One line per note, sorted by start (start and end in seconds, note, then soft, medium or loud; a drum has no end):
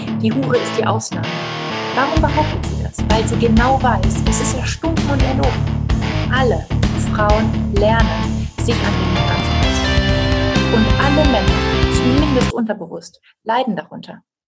0.07 0.26 D2 medium
0.07 0.26 A2 medium
0.31 0.41 D2 medium
0.31 0.42 A2 medium
0.43 0.54 D2 medium
0.43 0.53 A2 medium
0.54 0.76 A2 medium
0.54 0.77 E3 medium
0.54 0.78 A3 medium
0.77 0.96 D2 medium
0.77 0.96 A2 medium
1.12 1.23 D2 medium
1.12 1.23 A2 medium
1.23 1.70 D#2 medium
1.23 1.70 A#2 medium
1.23 1.70 D#3 medium
1.71 1.93 D2 medium
1.71 1.93 A2 medium
1.71 1.94 D3 medium
1.93 2.16 D#2 medium
1.93 2.17 A#2 loud
1.93 2.17 D#3 medium
2.17 2.28 D1 medium
2.17 2.27 D2 medium
2.17 2.28 A2 medium
2.17 kick medium
2.17 open hi-hat soft
2.28 2.40 D1 medium
2.28 2.40 D2 medium
2.28 2.40 A2 medium
2.40 2.52 G#1 medium
2.40 2.51 G#2 medium
2.40 2.52 D#3 medium
2.52 2.63 D1 medium
2.52 2.62 D2 medium
2.52 2.63 A2 medium
2.63 2.86 D1 medium
2.63 2.82 D2 medium
2.63 2.83 A2 medium
2.63 open hi-hat medium
2.99 3.10 D1 medium
2.99 3.09 D2 medium
2.99 3.10 A2 medium
3.10 3.21 D1 medium
3.10 3.20 D2 medium
3.10 3.21 A2 medium
3.10 kick loud
3.10 snare loud
3.10 open hi-hat medium
3.22 3.33 D1 medium
3.22 3.32 D2 medium
3.22 3.32 A2 medium
3.33 3.45 D1 medium
3.33 3.43 D2 medium
3.33 3.44 A2 medium
3.45 3.56 D1 medium
3.45 3.57 D2 medium
3.45 3.57 A2 medium
3.57 3.68 G1 medium
3.57 3.68 G2 medium
3.57 3.68 D3 medium
3.57 kick loud
3.57 open hi-hat medium
3.68 3.80 D1 medium
3.68 3.79 D2 medium
3.68 3.79 A2 medium
3.80 4.02 D1 medium
3.80 3.99 D2 medium
3.80 3.99 A2 medium
4.03 4.14 D1 medium
4.03 4.14 D2 medium
4.03 4.14 A2 medium
4.03 kick medium
4.03 open hi-hat medium
4.15 4.26 D1 medium
4.15 4.26 D2 medium
4.15 4.25 A2 medium
4.26 4.49 A1 loud
4.26 4.49 A2 medium
4.26 4.49 E3 medium
4.26 4.50 A3 medium
4.26 kick medium
4.50 4.72 D1 medium
4.50 4.69 D2 medium
4.50 4.69 A2 medium
4.50 open hi-hat medium
4.84 4.96 D1 medium
4.84 4.95 D2 medium
4.84 4.96 A2 medium
4.96 5.08 D1 medium
4.96 5.07 D2 medium
4.96 5.08 A2 medium
4.96 snare loud
4.96 open hi-hat medium
5.08 5.20 D1 medium
5.08 5.19 D2 medium
5.08 5.20 A2 medium
5.19 5.31 F1 medium
5.19 5.31 F2 medium
5.19 5.31 C3 loud
5.19 kick loud
5.31 5.43 D1 medium
5.31 5.42 D2 medium
5.31 5.43 A2 medium
5.43 5.54 D1 medium
5.43 5.54 D2 loud
5.43 5.54 A2 loud
5.43 kick medium
5.43 open hi-hat medium
5.55 5.66 D1 medium
5.55 5.66 D2 medium
5.55 5.66 A2 medium
5.67 5.89 D1 medium
5.67 5.85 D2 medium
5.67 5.86 A2 medium
5.89 6.01 D1 medium
5.89 6.00 D2 medium
5.89 6.01 A2 medium
5.89 kick medium
5.89 open hi-hat medium
6.02 6.13 D1 medium
6.02 6.12 D2 medium
6.02 6.13 A2 loud
6.12 6.24 G#1 medium
6.12 6.24 G#2 medium
6.12 6.24 D#3 medium
6.24 6.36 D1 medium
6.24 6.34 D2 medium
6.24 6.34 A2 medium
6.35 6.58 D1 medium
6.35 6.55 D2 medium
6.35 6.55 A2 medium
6.35 open hi-hat medium
6.71 6.82 D1 medium
6.71 6.82 D2 medium
6.71 6.82 A2 medium
6.83 6.94 D1 medium
6.83 6.93 D2 medium
6.83 6.94 A2 medium
6.83 kick medium
6.83 snare loud
6.83 open hi-hat medium
6.95 7.06 D1 medium
6.95 7.05 D2 medium
6.95 7.06 A2 medium
7.07 7.18 D1 medium
7.07 7.18 D2 medium
7.07 7.18 A2 medium
7.19 7.29 D1 medium
7.19 7.30 D2 medium
7.19 7.30 A2 medium
7.29 7.41 G1 medium
7.29 7.41 G2 medium
7.29 7.41 D3 loud
7.29 kick loud
7.29 open hi-hat medium
7.42 7.53 D1 medium
7.42 7.52 D2 medium
7.42 7.53 A2 medium
7.54 7.76 D1 medium
7.54 7.72 D2 medium
7.54 7.72 A2 medium
7.76 7.87 D1 medium
7.76 7.87 D2 medium
7.76 7.88 A2 medium
7.76 kick medium
7.76 open hi-hat soft
7.88 8.00 D1 medium
7.88 8.00 D2 medium
7.88 7.99 A2 medium
8.00 8.22 A1 loud
8.00 8.23 A2 medium
8.00 8.23 E3 medium
8.00 8.23 A3 loud
8.00 kick loud
8.23 8.45 D1 medium
8.23 8.42 D2 medium
8.23 8.42 A2 medium
8.23 open hi-hat medium
8.58 8.69 D1 medium
8.58 8.70 D2 medium
8.58 8.70 A2 medium
8.70 9.14 D#1 medium
8.70 9.16 D#2 medium
8.70 9.16 A#2 medium
8.70 9.16 D#3 loud
8.70 snare medium
8.83 snare medium
8.93 high tom medium
9.05 high tom medium
9.16 9.39 D1 medium
9.16 9.39 D2 medium
9.16 9.39 A2 medium
9.16 9.39 D3 loud
9.16 9.60 D5 medium
9.16 9.63 F5 loud
9.16 mid tom medium
9.28 mid tom medium
9.40 9.62 D#1 medium
9.40 9.62 D#2 medium
9.40 9.62 A#2 loud
9.40 9.63 D#3 loud
9.40 floor tom medium
9.51 floor tom medium
9.61 9.82 C2 loud
9.61 10.34 C3 loud
9.61 10.77 C3 medium
9.61 10.33 G3 loud
9.61 10.78 G3 medium
9.61 10.33 C4 loud
9.61 10.76 C4 loud
9.61 10.32 E4 loud
9.61 10.31 G4 loud
9.61 9.84 C5 loud
9.61 10.30 C5 loud
9.61 9.84 E5 loud
9.61 kick loud
9.61 crash loud
9.61 crash medium
9.85 10.06 C2 loud
9.85 10.52 G4 medium
9.85 10.57 D5 medium
9.97 kick medium
10.09 10.48 G1 medium
10.09 kick medium
10.09 crash medium
10.31 11.45 C3 medium
10.31 11.47 G3 medium
10.31 11.47 C4 medium
10.31 11.47 E4 medium
10.31 11.47 G4 medium
10.31 11.46 C5 medium
10.31 kick medium
10.55 10.75 C2 medium
10.55 10.99 G4 medium
10.55 11.02 C5 loud
10.55 snare loud
10.55 crash medium
10.78 10.98 G1 medium
10.78 11.00 C3 medium
10.78 11.01 G3 medium
10.78 11.00 C4 medium
10.90 kick medium
11.01 11.22 C2 medium
11.01 11.47 C3 medium
11.01 11.47 G3 medium
11.01 11.48 C4 medium
11.01 11.46 G4 medium
11.01 11.50 C5 loud
11.01 crash medium
11.24 11.45 C2 medium
11.24 11.46 C3 medium
11.24 11.48 G3 medium
11.24 11.47 C4 medium
11.24 kick medium
11.47 11.68 C2 medium
11.47 12.16 C3 loud
11.47 12.51 C3 medium
11.47 12.16 G3 loud
11.47 12.51 G3 loud
11.47 12.17 C4 loud
11.47 12.17 E4 loud
11.47 11.71 E4 medium
11.47 12.17 G4 loud
11.47 11.73 A4 loud
11.47 kick loud
11.47 crash medium
11.51 12.51 C4 medium
11.51 12.16 C5 loud
11.73 11.92 C2 loud
11.73 12.16 E4 medium
11.73 12.16 G4 medium
11.83 kick medium
11.94 12.14 A#1 loud
11.94 kick medium
11.94 crash medium
12.17 12.38 C2 loud
12.17 12.51 G3 medium
12.17 12.51 C4 medium
12.17 12.51 E4 medium
12.17 12.51 G4 medium
12.17 12.51 C5 medium
12.17 kick medium
12.21 12.51 C3 medium
12.41 12.51 C2 loud
12.41 snare loud
12.41 crash medium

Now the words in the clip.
die Hure ist die Ausnahme. Warum behauptet sie das? Weil sie genau weiß, es ist erstunken und erlogen. Alle Frauen lernen, sich an den Mann anzupassen. Und alle Männer, zumindest unterbewusst, leiden darunter.